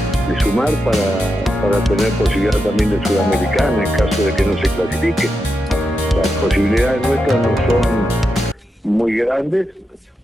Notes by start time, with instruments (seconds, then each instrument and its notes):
Already playing: grand piano A#2 A#3 F4 G#4 C#5, clean electric guitar F3 G#3 C#4 G#4
0.13 fingered electric bass C2, clean electric guitar F4, kick, closed hi-hat
0.40 clean electric guitar G#3, kick, closed hi-hat
0.66 fingered electric bass A#1, clean electric guitar C#4, closed hi-hat
0.93 fingered electric bass F2, clean electric guitar G#3, snare, clap, closed hi-hat
1.20 fingered electric bass G#1, clean electric guitar C#4, closed hi-hat
1.45 fingered electric bass A#1, grand piano A#2 A#3 F4 G#4 C#5, clean electric guitar F3, kick, closed hi-hat
1.73 fingered electric bass A#1, clean electric guitar G#3, closed hi-hat
1.86 kick
1.99 fingered electric bass A#1, clean electric guitar C#4, snare, clap, closed hi-hat
2.26 fingered electric bass C2, clean electric guitar F4, kick, closed hi-hat
2.52 clean electric guitar G#3, kick, closed hi-hat
2.79 fingered electric bass A#1, clean electric guitar C#4, kick, closed hi-hat
3.05 fingered electric bass F2, clean electric guitar G#3, grand piano C5 F5, snare, clap, closed hi-hat
3.19 grand piano D#5 G#5
3.32 fingered electric bass C#2, clean electric guitar C#4, grand piano C#5 G5, closed hi-hat
3.45 grand piano C5 F5
3.58 fingered electric bass D#2, grand piano D#3 A#3 D#4 G4 C#5, clean electric guitar A#3, kick, closed hi-hat
3.85 fingered electric bass D#2, clean electric guitar A#3, closed hi-hat
3.98 kick
4.11 fingered electric bass D#2, clean electric guitar C#4, snare, clap, closed hi-hat
4.38 fingered electric bass F2, clean electric guitar F4, kick, closed hi-hat
4.52 clean electric guitar G4
4.65 clean electric guitar A#3, kick, closed hi-hat
4.91 fingered electric bass D#2, clean electric guitar C#4, closed hi-hat
5.18 fingered electric bass A#2, clean electric guitar A#3, snare, clap, closed hi-hat
5.44 fingered electric bass C#2, clean electric guitar C#4, closed hi-hat
5.70 fingered electric bass D#2, grand piano D#3 A#3 D#4 G4 C#5, clean electric guitar A#3, kick, closed hi-hat
5.97 fingered electric bass D#2, clean electric guitar A#3, closed hi-hat
6.11 kick
6.24 fingered electric bass D#2, clean electric guitar C#4, snare, clap, closed hi-hat
6.51 fingered electric bass F2, clean electric guitar G4, kick, closed hi-hat
6.77 clean electric guitar A#3, kick, closed hi-hat
7.04 fingered electric bass D#2, clean electric guitar C#4, grand piano C#5 G5, clap, closed hi-hat
7.17 grand piano C5 F5
7.30 fingered electric bass A#2, clean electric guitar A#3, grand piano A#4 D#5, clap, high tom
7.43 grand piano G4 C#5, mid tom
7.56 fingered electric bass G#1, clean electric guitar C#4, grand piano G4 C5, mid tom
7.70 grand piano F4 A#4, floor tom
7.82 fingered electric bass A#1, grand piano A#2 A#3 F4 G#4 C#5, clean electric guitar F3, kick, closed hi-hat
8.09 fingered electric bass A#1, clean electric guitar A#3, closed hi-hat
8.23 kick
8.36 fingered electric bass A#1, clean electric guitar C#4, snare, clap, closed hi-hat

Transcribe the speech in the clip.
de sumar para, para tener posibilidad también de Sudamericana en caso de que no se clasifique. Las posibilidades nuestras no son muy grandes,